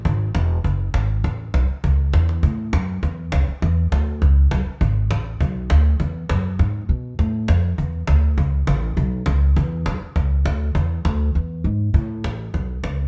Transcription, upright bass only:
\new Staff \with { instrumentName = "Upright bass" } { \clef bass \time 4/4 \key a \major \tempo 4 = 202 gis,,4 e,,4 fis,,4 gis,,4 | a,,4 b,,8 r8 cis,4 e,4 | \key e \mixolydian a,4 fis,4 e,4 cis,8 r8 | e,4 d,4 cis,4 b,,8 r8 |
gis,,4 a,,4 b,,4 d,4 | e,4 fis,4 gis,4 b,4 | a,4 f,4 e,4 d,4 | cis,4 a,,4 b,,4 cis,4 |
e,4 b,,8 r8 cis,4 d,4 | e,4 d,4 e,4 gis,4 | \key a \major a,4 a,,4 b,,4 cis,4 | }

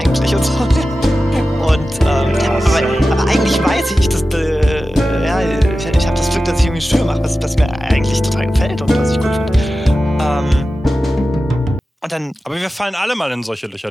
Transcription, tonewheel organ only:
\new Staff \with { instrumentName = "Tonewheel organ" } { \time 6/8 \key f \major \tempo 4. = 61 << { r8 e'2~ e'8 | r8 f'8 g'4 c''4 | r2. | r2. |
r2. | r2. | } \\ { <bes d' e'>8 r4. <bes d' e'>8 r8 | <g a e''>4. r8 <g a e'>8 r8 | r2. | r2. |
r2. | r2. | } >> }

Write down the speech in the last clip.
eigentlich und so. Und ähm, Ja, aber, aber eigentlich weiß ich, dass äh, ja, ich, ich habe das Glück, dass ich irgendwie ein Studium mache, was, was mir eigentlich total gefällt und was ich cool finde. Ähm, und dann, Aber wir fallen alle mal in solche Löcher.